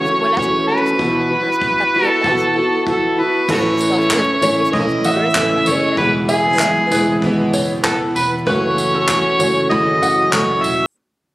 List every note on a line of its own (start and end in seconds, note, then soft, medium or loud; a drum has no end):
0.00 0.37 C#5 loud
0.05 0.35 E3 soft
0.05 0.36 A3 soft
0.05 0.38 C#4 soft
0.05 0.37 F#4 soft
0.37 0.68 E3 medium
0.37 0.68 A3 medium
0.37 0.67 C#4 medium
0.37 0.67 F#4 medium
0.37 0.66 C#5 medium
0.37 kick loud
0.68 0.97 E3 soft
0.68 0.98 A3 soft
0.68 0.98 C#4 soft
0.68 0.98 F#4 soft
0.68 2.07 B4 medium
0.98 1.30 B2 medium
0.98 1.30 E3 medium
0.98 1.30 B3 medium
0.98 1.30 E4 medium
0.98 1.30 F#4 medium
0.98 kick medium
1.31 1.94 B3 soft
1.31 1.95 E4 soft
1.31 1.93 F#4 medium
1.61 kick loud
1.94 2.25 B3 soft
1.94 2.25 E4 soft
1.94 2.25 F#4 medium
2.07 2.82 A4 medium
2.24 2.55 B2 medium
2.24 2.56 E3 medium
2.24 2.55 B3 medium
2.24 2.55 E4 medium
2.24 2.54 F#4 medium
2.24 kick loud
2.55 2.86 B3 soft
2.55 2.86 E4 soft
2.55 2.86 F#4 medium
2.86 3.17 E3 medium
2.86 3.18 B3 medium
2.86 3.17 E4 medium
2.86 3.15 F#4 medium
2.86 3.21 A4 medium
2.86 kick loud
3.16 3.48 B3 soft
3.16 3.48 E4 soft
3.16 3.48 F#4 medium
3.16 3.50 B4 medium
3.47 4.24 A1 loud
3.47 4.10 A2 medium
3.47 5.96 C#3 medium
3.47 4.09 E3 medium
3.47 8.43 E3 medium
3.47 4.09 A3 medium
3.47 5.95 A3 medium
3.47 4.10 C#4 medium
3.47 4.11 E4 medium
3.47 10.86 E4 medium
3.47 3.58 F#4 medium
3.47 3.58 A4 medium
3.47 3.79 B4 medium
3.47 4.76 C#5 loud
3.47 kick loud
3.47 crash loud
3.81 tambourine medium
3.98 4.11 A4 medium
4.09 4.41 E3 medium
4.09 4.42 A3 medium
4.09 4.40 C#4 medium
4.09 4.40 E4 medium
4.09 kick loud
4.09 clap medium
4.41 4.67 A1 medium
4.41 4.72 A3 soft
4.41 4.73 C#4 medium
4.41 4.73 E4 medium
4.41 4.72 C#5 medium
4.41 tambourine medium
4.72 4.99 B1 medium
4.72 5.35 A2 medium
4.72 5.34 E3 medium
4.72 5.35 A3 medium
4.72 5.36 C#4 medium
4.72 5.37 E4 medium
4.72 5.03 E4 medium
4.72 5.08 D#5 loud
4.72 kick loud
5.04 5.30 A1 medium
5.04 5.70 E5 loud
5.04 5.21 F#5 medium
5.04 tambourine medium
5.34 5.61 A1 medium
5.34 5.66 E3 medium
5.34 5.67 A3 medium
5.34 5.66 C#4 medium
5.34 5.65 E4 medium
5.34 kick loud
5.34 clap loud
5.66 5.92 F#1 medium
5.66 5.97 A3 soft
5.66 5.98 C#4 soft
5.66 5.97 E4 soft
5.66 5.97 C#5 loud
5.66 tambourine medium
5.96 6.73 E1 loud
5.96 6.59 E2 medium
5.96 6.60 B2 medium
5.96 8.44 B2 medium
5.96 6.59 E3 medium
5.96 6.59 G#3 medium
5.96 8.44 B3 medium
5.96 6.59 B3 medium
5.96 6.61 E4 medium
5.96 6.12 B4 medium
5.96 kick loud
6.29 7.18 G#4 medium
6.29 6.45 E5 medium
6.29 tambourine medium
6.59 6.91 E3 medium
6.59 6.91 G#3 medium
6.59 6.91 B3 medium
6.59 6.89 E4 medium
6.59 6.89 E5 medium
6.59 kick loud
6.59 clap loud
6.90 7.16 E1 medium
6.90 7.22 E3 soft
6.90 7.22 G#3 medium
6.90 7.22 B3 medium
6.90 7.22 E4 medium
6.90 7.08 B4 medium
6.90 tambourine medium
7.22 7.47 G#1 medium
7.22 7.84 E2 medium
7.22 7.84 B2 medium
7.22 7.82 E3 medium
7.22 7.85 G#3 medium
7.22 7.83 B3 medium
7.22 7.84 E4 medium
7.22 kick loud
7.53 8.04 F#1 medium
7.53 7.83 C#5 medium
7.53 tambourine medium
7.83 8.46 E3 medium
7.83 8.46 B3 medium
7.83 8.47 E4 medium
7.83 7.98 A4 medium
7.83 8.00 B4 medium
7.83 kick loud
7.83 clap loud
8.15 8.41 E1 medium
8.15 8.32 B4 medium
8.15 8.30 B4 medium
8.15 tambourine medium
8.46 9.22 F#1 loud
8.46 9.09 F#2 medium
8.46 10.86 C#3 medium
8.46 9.09 C#3 medium
8.46 9.09 E3 medium
8.46 10.86 F#3 medium
8.46 10.86 A3 medium
8.46 9.09 A3 medium
8.46 9.10 C#4 medium
8.46 9.09 F#4 medium
8.46 8.76 B4 loud
8.46 9.68 C#5 loud
8.46 kick loud
8.78 tambourine medium
8.94 9.08 A4 medium
9.08 9.40 E3 medium
9.08 9.40 A3 medium
9.08 9.39 C#4 medium
9.08 9.38 F#4 medium
9.08 kick loud
9.08 clap loud
9.39 9.65 F#1 loud
9.39 9.69 E3 medium
9.39 9.69 A3 medium
9.39 9.70 C#4 medium
9.39 9.69 F#4 medium
9.39 9.70 C#5 medium
9.39 tambourine medium
9.70 9.97 G#1 loud
9.70 10.33 F#2 medium
9.70 10.33 C#3 medium
9.70 10.32 E3 medium
9.70 10.33 A3 medium
9.70 10.33 C#4 medium
9.70 10.01 E4 medium
9.70 10.33 F#4 medium
9.70 10.35 D#5 loud
9.70 kick loud
10.01 10.27 F#1 medium
10.01 10.19 F#5 medium
10.01 tambourine medium
10.32 10.59 F#1 loud
10.32 10.86 E3 medium
10.32 10.86 A3 medium
10.32 10.86 C#4 medium
10.32 10.86 F#4 medium
10.32 10.65 C#5 loud
10.32 kick loud
10.32 clap loud
10.63 10.86 E1 medium
10.63 10.86 E5 loud
10.63 tambourine medium